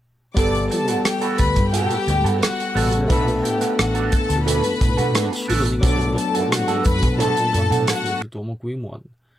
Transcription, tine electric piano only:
0.34 2.71 G3 medium
0.34 2.72 B3 medium
0.34 2.72 G4 medium
0.39 2.73 A4 medium
2.75 3.10 G3 soft
2.75 3.08 B3 soft
2.75 3.10 F#4 soft
2.75 3.11 A4 medium
3.08 5.78 A3 medium
3.08 5.79 B3 medium
3.08 5.79 D4 medium
3.12 5.80 A4 medium
5.81 8.22 F#3 medium
5.81 8.22 B3 medium
5.81 8.22 D4 medium
5.81 8.22 A4 medium

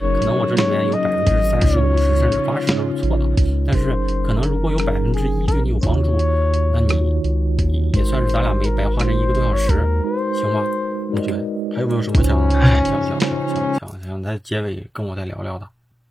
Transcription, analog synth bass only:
0.00 0.18 F#1 loud
0.22 0.29 G#1 soft
1.27 1.59 G#1 medium
1.62 2.28 C#2 loud
2.33 2.40 A#1 soft
3.03 3.34 A#1 medium
3.38 3.69 C#2 medium
3.73 5.50 F#1 medium
5.48 5.80 A#1 medium
5.83 7.19 D#2 loud
7.24 7.61 C#2 medium
7.59 7.90 D#2 medium
7.94 9.71 G#1 medium
9.69 10.01 D#2 medium
12.15 12.81 C#2 loud
12.86 12.92 G#1 soft

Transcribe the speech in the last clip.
可能我这里面有百分之三十五十甚至八十都是错的，但是可能如果有百分之一对你有帮助，那你也算是咱俩没白花这一个多小时，行吗？同学？还有没有什么想想想想想想想想在结尾跟我再聊聊的。